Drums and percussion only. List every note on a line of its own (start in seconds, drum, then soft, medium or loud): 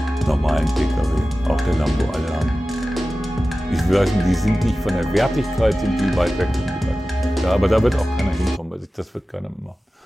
0.08 closed hi-hat soft
0.08 percussion blips medium
0.17 closed hi-hat soft
0.21 kick loud
0.21 closed hi-hat medium
0.26 closed hi-hat soft
0.49 closed hi-hat soft
0.49 percussion blips medium
0.58 closed hi-hat medium
0.63 closed hi-hat medium
0.67 closed hi-hat medium
0.69 closed hi-hat medium
0.76 snare loud
0.90 closed hi-hat soft
1.04 open hi-hat medium
1.17 kick loud
1.17 closed hi-hat medium
1.31 closed hi-hat medium
1.45 closed hi-hat soft
1.59 closed hi-hat medium
1.59 percussion blips medium
1.73 kick loud
1.73 snare medium
1.73 closed hi-hat medium
1.86 snare loud
2.00 kick medium
2.00 closed hi-hat medium
2.00 percussion blips medium
2.14 snare medium
2.14 closed hi-hat medium
2.28 closed hi-hat medium
2.28 percussion blips soft
2.35 percussion blips soft
2.41 kick loud
2.41 closed hi-hat medium
2.41 percussion blips soft
2.48 percussion blips soft
2.69 closed hi-hat medium
2.69 percussion blips soft
2.71 closed hi-hat medium
2.74 closed hi-hat soft
2.74 percussion blips soft
2.76 closed hi-hat soft
2.78 closed hi-hat soft
2.78 percussion blips soft
2.81 closed hi-hat soft
2.83 closed hi-hat medium
2.83 percussion blips soft
2.87 percussion blips soft
2.92 percussion blips soft
2.96 snare loud
2.96 closed hi-hat medium
3.10 closed hi-hat soft
3.24 closed hi-hat medium
3.38 kick loud
3.38 closed hi-hat soft
3.45 closed hi-hat soft
3.51 closed hi-hat medium
3.51 percussion blips medium
3.58 closed hi-hat soft
3.79 kick medium
3.79 closed hi-hat medium
3.79 open hi-hat medium
3.79 percussion blips medium
3.93 snare medium
3.93 open hi-hat medium
4.06 snare loud
4.06 closed hi-hat medium
4.20 closed hi-hat soft
4.20 percussion blips medium
4.34 closed hi-hat medium
4.48 closed hi-hat soft
4.48 percussion blips medium
4.55 closed hi-hat soft
4.62 kick loud
4.62 closed hi-hat medium
4.68 closed hi-hat soft
4.89 closed hi-hat medium
4.89 percussion blips medium
5.03 closed hi-hat soft
5.17 snare loud
5.17 closed hi-hat medium
5.44 open hi-hat medium
5.58 kick loud
5.58 closed hi-hat medium
5.72 closed hi-hat medium
5.85 closed hi-hat soft
5.99 closed hi-hat medium
5.99 percussion blips soft
6.04 percussion blips soft
6.08 percussion blips medium
6.13 kick loud
6.13 snare medium
6.13 closed hi-hat medium
6.16 snare soft
6.20 snare soft
6.23 snare soft
6.27 snare loud
6.27 closed hi-hat medium
6.30 snare soft
6.34 snare soft
6.37 kick medium
6.37 snare soft
6.37 closed hi-hat soft
6.37 percussion blips medium
6.50 kick medium
6.54 snare medium
6.54 closed hi-hat medium
6.59 kick medium
6.68 closed hi-hat medium
6.68 percussion blips medium
6.82 kick loud
6.82 closed hi-hat medium
7.09 closed hi-hat medium
7.09 percussion blips medium
7.23 closed hi-hat medium
7.37 snare loud
7.37 closed hi-hat medium
7.51 closed hi-hat soft
7.78 kick loud
7.78 closed hi-hat soft
7.92 closed hi-hat medium
7.92 percussion blips medium
7.99 open hi-hat medium
8.19 kick medium
8.19 closed hi-hat medium
8.19 percussion blips medium
8.33 snare medium
8.33 open hi-hat soft
8.36 snare soft
8.36 open hi-hat soft
8.40 open hi-hat soft
8.43 snare loud
8.43 closed hi-hat medium
8.43 open hi-hat medium
8.54 snare soft
8.54 closed hi-hat soft